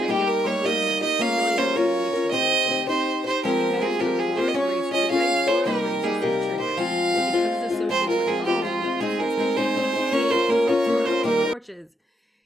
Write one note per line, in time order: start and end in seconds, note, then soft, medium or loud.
0.00 0.12 G#4 medium
0.08 0.44 G3 medium
0.08 0.45 A#3 medium
0.08 0.46 D#4 medium
0.08 0.29 G4 medium
0.08 0.47 G4 medium
0.28 0.48 A#4 medium
0.45 0.64 G3 medium
0.45 0.64 A#3 medium
0.45 0.63 D#4 medium
0.45 0.63 G4 medium
0.45 0.67 C#5 medium
0.64 1.02 G3 medium
0.64 1.02 A#3 medium
0.64 1.01 D#4 medium
0.64 1.00 G4 medium
0.64 1.02 D#5 loud
1.01 1.18 A#3 soft
1.01 1.20 D#4 medium
1.01 1.20 G4 medium
1.01 1.23 D#5 loud
1.19 1.55 A#3 medium
1.19 1.56 C#4 medium
1.19 1.58 F4 medium
1.19 1.58 A#4 medium
1.19 1.59 F5 loud
1.56 1.76 A#3 medium
1.56 1.76 C#4 medium
1.56 1.75 F4 medium
1.56 1.74 A#4 medium
1.56 1.77 C5 medium
1.76 2.14 A#3 medium
1.76 2.14 C#4 medium
1.76 2.13 F4 medium
1.76 2.12 A#4 medium
1.76 2.31 C#5 loud
2.13 2.32 C#4 soft
2.13 2.32 F4 soft
2.13 2.32 A#4 medium
2.31 2.67 C4 medium
2.31 2.68 D#4 medium
2.31 2.69 G4 medium
2.31 2.70 C5 medium
2.31 2.83 D#5 loud
2.68 2.87 C4 medium
2.68 2.88 D#4 medium
2.68 2.87 G4 medium
2.68 2.86 C5 medium
2.87 3.26 C4 medium
2.87 3.25 D#4 medium
2.87 3.25 G4 medium
2.87 3.23 C5 medium
3.24 3.44 D#4 soft
3.24 3.44 G4 soft
3.24 3.43 C5 medium
3.43 3.81 F3 medium
3.43 3.79 G#3 medium
3.43 3.80 C4 medium
3.43 3.81 F4 medium
3.43 3.82 G4 medium
3.43 3.83 A#4 medium
3.80 3.99 G#3 medium
3.80 3.99 C4 medium
3.80 3.98 F4 medium
3.80 3.98 G4 medium
3.80 4.02 G#4 medium
3.99 4.37 F3 medium
3.99 4.37 G#3 medium
3.99 4.37 C4 medium
3.99 4.36 F4 medium
3.99 4.34 G4 medium
3.99 4.20 A#4 medium
4.19 4.39 G#4 medium
4.36 4.54 C4 soft
4.36 4.54 F4 medium
4.36 4.55 G4 medium
4.36 4.50 C5 medium
4.48 4.56 D#5 medium
4.54 4.90 C#4 medium
4.54 4.91 F4 medium
4.54 4.92 G#4 medium
4.54 4.92 C#5 medium
4.54 4.93 C#5 medium
4.91 5.10 C#4 medium
4.91 5.10 F4 medium
4.91 5.09 G#4 medium
4.91 5.08 C#5 medium
4.91 5.10 D#5 medium
5.10 5.49 C#4 medium
5.10 5.48 F4 medium
5.10 5.47 G#4 medium
5.10 5.46 C#5 medium
5.10 5.49 F5 medium
5.47 5.66 F4 soft
5.47 5.67 G#4 soft
5.47 5.65 C5 medium
5.47 5.66 C#5 medium
5.65 6.03 C3 medium
5.65 6.01 G3 medium
5.65 6.03 A#3 medium
5.65 6.04 D#4 medium
5.65 6.04 G4 medium
5.65 6.05 A#4 medium
6.03 6.22 G3 medium
6.03 6.21 A#3 medium
6.03 6.21 D#4 medium
6.03 6.20 G4 medium
6.03 6.15 G#4 medium
6.15 6.24 G#4 medium
6.21 6.60 C3 soft
6.21 6.60 G3 medium
6.21 6.60 A#3 medium
6.21 6.58 D#4 medium
6.21 6.56 G4 medium
6.21 6.59 A#4 medium
6.58 6.78 A#3 soft
6.58 6.78 D#4 soft
6.58 6.77 G4 soft
6.58 6.79 C5 medium
6.77 7.13 F3 medium
6.77 7.15 G#3 medium
6.77 7.16 C4 medium
6.77 7.16 F4 medium
6.77 7.71 F5 loud
7.14 7.33 F3 medium
7.14 7.34 G#3 medium
7.14 7.33 C4 medium
7.14 7.32 F4 medium
7.33 7.72 F3 medium
7.33 7.72 G#3 medium
7.33 7.71 C4 medium
7.33 7.69 F4 medium
7.70 7.89 G#3 soft
7.70 7.90 C4 medium
7.70 7.89 F4 medium
7.89 8.08 F3 medium
7.89 8.08 G#3 medium
7.89 8.08 C4 medium
7.89 8.06 F4 medium
7.89 8.07 C5 medium
8.07 8.26 G#3 soft
8.07 8.27 C4 soft
8.07 8.26 F4 medium
8.07 8.29 A#4 medium
8.26 8.45 F3 medium
8.26 8.46 G#3 medium
8.26 8.45 C4 medium
8.26 8.44 F4 medium
8.26 8.45 G#4 medium
8.45 8.62 F3 medium
8.45 8.63 G#3 medium
8.45 8.64 C4 medium
8.45 8.64 F4 medium
8.45 8.63 G4 medium
8.63 8.82 F3 medium
8.63 8.83 G#3 medium
8.63 8.83 C4 medium
8.63 9.02 F4 medium
8.63 8.81 F4 medium
8.82 8.99 G#3 soft
8.82 9.00 C4 medium
8.82 9.01 F4 medium
9.00 9.19 G#3 medium
9.00 9.20 C4 medium
9.00 9.19 D#4 medium
9.00 9.21 G#4 medium
9.00 9.18 G#4 medium
9.19 9.37 C4 soft
9.19 9.38 D#4 soft
9.19 9.38 G#4 medium
9.19 9.59 A#4 medium
9.37 9.56 G#3 medium
9.37 9.57 C4 medium
9.37 9.56 D#4 medium
9.37 9.55 G#4 medium
9.56 9.73 G#3 medium
9.56 9.75 C4 medium
9.56 9.76 D#4 medium
9.56 9.75 G#4 medium
9.56 10.14 C5 medium
9.74 9.94 G#3 medium
9.74 9.94 C4 medium
9.74 9.94 D#4 medium
9.74 9.92 G#4 medium
9.93 10.12 C4 soft
9.93 10.13 D#4 soft
9.93 10.12 G#4 medium
10.12 10.31 A#3 medium
10.12 10.31 C#4 medium
10.12 10.31 F4 medium
10.12 10.29 A#4 medium
10.12 10.32 C#5 loud
10.30 10.49 C#4 soft
10.30 10.50 F4 soft
10.30 10.49 A#4 medium
10.30 10.51 C5 loud
10.49 10.68 A#3 medium
10.49 10.68 C#4 medium
10.49 10.67 F4 medium
10.49 10.69 A#4 medium
10.49 10.67 A#4 medium
10.68 10.85 A#3 medium
10.68 10.86 C#4 medium
10.68 10.87 F4 medium
10.68 10.87 A#4 medium
10.68 11.07 C#5 medium
10.86 11.05 A#3 medium
10.86 11.06 C#4 medium
10.86 11.06 F4 medium
10.86 11.04 A#4 medium
11.05 11.25 C#4 soft
11.05 11.25 F4 medium
11.05 11.24 A#4 medium
11.05 11.24 C5 medium
11.24 11.42 D#3 medium
11.24 11.43 G3 medium
11.24 11.43 A#3 medium
11.24 11.43 D#4 medium
11.24 11.53 A#4 loud
11.24 11.41 A#4 medium
11.42 11.53 G3 soft
11.42 11.53 D#4 soft
11.42 11.53 A#4 medium